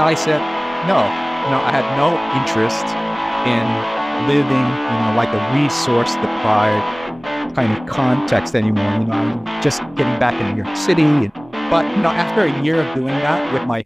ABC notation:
X:1
M:4/4
L:1/8
Q:1/4=175
K:Emix
V:1 name="Overdriven electric guitar" clef=bass
[E,G,B,E] [G,B,E] [E,G,B,E] [G,B,E]2 [G,B,E] [E,G,B,E]2 | [A,,E,A,CE] [A,CE] [E,A,CE] [A,CE]2 [A,CE] [A,,E,A,CE]2 | [A,,E,A,CE] [A,CE] [E,A,CE] [A,CE]2 [A,CE] [A,,E,A,CE] [D,A,DF] | [D,A,DF] [A,DF] [D,A,DF] [A,DF]2 [A,DF] [D,A,DF]2 |
[E,,B,,E,G,B,E] [E,G,B,E] [E,G,B,E] [E,G,B,E]2 [E,G,B,E] [E,,B,,E,G,B,E]2 | [E,,B,,E,] [E,,B,,] [D,A,D] [E,,B,,] [E,,B,,E,] [E,,B,,] [=G,,D,=G,]2 | [E,,B,,E,] z [E,,B,,] [D,A,D] [E,,B,,] [=G,,D,=G,] [E,,B,,] [A,,E,A,] | [E,,B,,E,] [E,,B,,] [D,A,D] [E,,B,,] [E,,B,,E,] [E,,B,,] [=G,,D,=G,]2 |
[E,,B,,E,] z [E,,B,,] [D,A,D] [D,A,D] [E,,B,,E,] [A,,E,A,]2 | [E,,B,,E,] [E,,B,,] [E,B,E] z [D,A,D]2 [E,,B,,E,] [E,,B,,] |]